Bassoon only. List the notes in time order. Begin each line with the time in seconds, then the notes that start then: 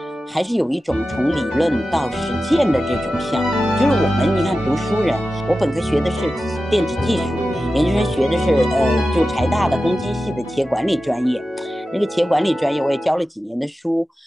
Already playing: D3
0.91 F#3
2.12 G3
4.54 A3
6.38 F#3
6.98 B3
9.39 B3
10.65 A2
13.07 A2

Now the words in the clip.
还是有一种从理论到实践的这种向往，就是我们你看读书人，我本科学的是电子技术，研究生学的是呃，就财大的公经系的企业管理专业，那个企业管理专业我也教了几年的书